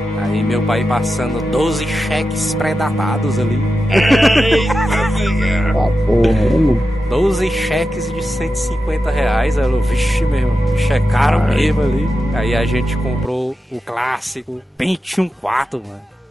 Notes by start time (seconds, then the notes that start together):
Already playing: G#1 G#2 D#3 G#3 B4
1.16 F#3
8.24 B2
9.61 C#4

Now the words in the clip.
Aí meu pai passando 12 cheques pré-datados ali. porra, né, mano? 12 cheques de 150 reais. Aí eu, vixe, meu irmão, o bicho é caro mesmo ali. Aí a gente comprou o clássico Pentium 4, mano.